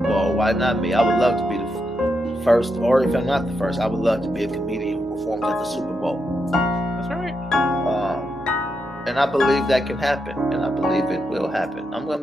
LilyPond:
\new Staff \with { instrumentName = "Grand piano" } { \time 3/4 \key bes \minor \tempo 4 = 62 << { des''4 <f'' c''' f''' aes'''>4 c''4 | bes'2 <des'' ees'' aes'' c''' ees''' aes'''>4 | <f'' bes'' des''' f'''>4 <aes'' des''' f''' aes'''>4 <bes'' ees''' ges''' bes'''>4 | <aes'' des''' f''' aes'''>4. <des'' ges'' bes'' des'''>8 r4 | } \\ { des,16 aes,16 f16 c'16 f'16 aes'16 f'16 aes'16 ees,16 bes,16 ges16 bes16 | bes,,16 f,16 des16 c'16 ees'16 aes'16 ees'16 aes'16 ees'16 c'16 des16 f,16 | bes,,4 <des c' f'>2 | des,4 <des des' ees' f'>2 | } >> }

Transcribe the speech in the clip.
Bowl. Why not me? I would love to be the f- first, or if I'm not the first, I would love to be a comedian who performs at the Super Bowl. That's right. Um, and I believe that can happen, and I believe it will happen. I'm gonna